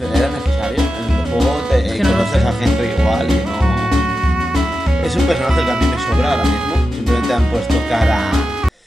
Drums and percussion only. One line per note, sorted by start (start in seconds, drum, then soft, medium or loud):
0.14 kick medium
0.14 snare loud
0.14 hi-hat pedal loud
0.30 snare soft
0.38 snare soft
0.46 kick loud
0.46 snare soft
0.61 snare soft
0.77 kick medium
0.77 snare loud
0.77 hi-hat pedal medium
0.93 snare soft
1.01 snare soft
1.09 kick loud
1.09 snare soft
1.24 snare soft
1.40 kick medium
1.40 snare loud
1.40 hi-hat pedal medium
1.56 snare soft
1.64 snare soft
1.71 kick loud
1.71 snare soft
1.87 snare soft
2.03 kick medium
2.03 snare loud
2.03 hi-hat pedal medium
2.18 snare soft
2.26 snare soft
2.34 kick loud
2.34 snare soft
2.50 snare soft
2.65 kick medium
2.65 snare loud
2.65 hi-hat pedal medium
2.82 snare soft
2.90 snare soft
2.97 kick loud
2.97 snare soft
3.13 snare soft
3.29 kick medium
3.29 snare loud
3.29 hi-hat pedal medium
3.45 snare soft
3.52 snare soft
3.60 kick loud
3.60 snare soft
3.76 snare soft
3.92 kick medium
3.92 snare loud
3.92 hi-hat pedal medium
4.08 snare soft
4.16 snare soft
4.23 kick loud
4.23 snare soft
4.39 snare soft
4.55 kick medium
4.55 snare medium
4.55 hi-hat pedal medium
4.71 snare soft
4.79 snare soft
4.86 kick loud
4.86 snare soft
5.03 snare soft
5.18 kick medium
5.18 snare loud
5.18 hi-hat pedal medium
5.34 snare soft
5.42 snare soft
5.49 kick loud
5.49 snare soft
5.65 snare soft
5.81 kick medium
5.81 snare loud
5.81 hi-hat pedal medium
5.97 snare soft
6.05 snare soft
6.12 kick loud
6.12 snare soft
6.28 snare soft
6.44 kick medium
6.44 snare loud
6.44 hi-hat pedal medium
6.60 snare soft
6.67 snare soft
6.75 kick loud
6.75 snare soft
6.91 snare soft
7.06 kick medium
7.06 snare medium
7.06 hi-hat pedal medium
7.22 snare medium
7.38 kick loud
7.38 snare soft
7.54 snare soft
7.70 kick medium
7.70 snare loud
7.70 hi-hat pedal medium
7.85 snare soft
7.93 snare soft
8.01 kick loud
8.01 snare soft
8.17 snare soft
8.33 kick medium
8.33 snare loud
8.33 hi-hat pedal medium
8.48 snare soft
8.56 snare soft
8.63 kick loud
8.63 snare soft